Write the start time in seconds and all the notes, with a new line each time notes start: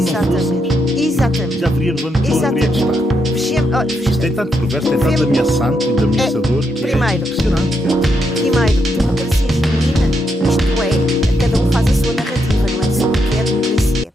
Already playing: F#3 C#4 D#4 F4 A#4
0.06 shaker
0.20 F#3 C#4 D#4, low conga, shaker
0.25 F4 A#4
0.38 shaker
0.70 low conga, shaker
0.87 shaker
1.02 shaker
1.19 low conga
1.34 shaker
1.51 shaker
1.66 low conga, shaker
1.98 shaker
2.15 low conga, shaker
2.28 G#3 B3 D#4 F#4 A#4, shaker
2.61 low conga, shaker
2.75 G#3 B3 D#4, shaker
2.81 F#4 A#4
2.93 shaker
3.10 low conga
3.25 shaker
3.43 shaker
3.57 low conga, shaker
3.89 shaker
4.06 low conga, shaker
4.21 shaker
4.52 low conga, shaker
4.70 shaker
4.83 G#3 C#4 D#4 F4 B4, shaker
5.02 low conga
5.16 shaker
5.30 G#3 C#4 D#4
5.34 F4 B4, shaker
5.48 low conga, shaker
5.80 shaker
5.98 low conga, shaker
6.13 shaker
6.44 low conga, shaker
6.62 shaker
6.76 shaker
6.93 low conga
7.08 shaker
7.25 shaker
7.38 D#2 F#3 C#4 D#4 F4 A#4, kick, open hi-hat, shaker
7.57 open hi-hat, low conga
7.72 shaker
7.85 F#3 C#4 D#4
7.89 F4 A#4, shaker
8.04 kick, snare, open hi-hat, low conga, shaker
8.21 open hi-hat
8.36 shaker
8.53 open hi-hat, low conga, shaker
8.68 kick, open hi-hat, shaker
8.85 open hi-hat
8.96 F#3 C#4 D#4
9.00 A#1 F4 A#4, low conga, shaker
9.17 open hi-hat, shaker
9.32 kick, open hi-hat, shaker
9.49 D#2, open hi-hat, low conga
9.64 snare, shaker
9.81 open hi-hat, shaker
9.94 D#2 F#3 C#4 D#4 F4 A#4, kick, open hi-hat, low conga, shaker
10.13 open hi-hat
10.28 shaker
10.41 F#3 C#4, low conga
10.45 D#4 F4 A#4, shaker
10.59 kick, snare, open hi-hat, shaker
10.76 open hi-hat
10.91 low conga, shaker
11.08 open hi-hat, shaker
11.23 A#1, kick, open hi-hat, shaker
11.40 open hi-hat, low conga
11.53 A#1 F#3 C#4 D#4 F4 A#4, shaker
11.72 open hi-hat, shaker
11.87 C#2, kick, open hi-hat, low conga, shaker
12.04 open hi-hat
12.18 snare, shaker
12.36 open hi-hat, low conga, shaker
12.49 G#1 G#3 B3 D#4 F#4 A#4, kick, open hi-hat, shaker
12.68 open hi-hat
12.82 low conga, shaker
12.96 G#3 B3 D#4, shaker
13.02 F#4 A#4
13.14 kick, snare, open hi-hat, shaker
13.32 open hi-hat, low conga
13.46 shaker
13.63 open hi-hat, shaker
13.78 kick, open hi-hat, low conga, shaker
13.95 open hi-hat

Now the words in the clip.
não fôssemos, já veríamos onde aquilo haveria de estar. Isto tem tanto perverso, tem tanto ameaçante e de ameaçador é, que primeiro, é impressionante, quer dizer. Primeiro, democracia genuína, isto é, cada um faz a sua narrativa, não é? Sobre o que é democracia,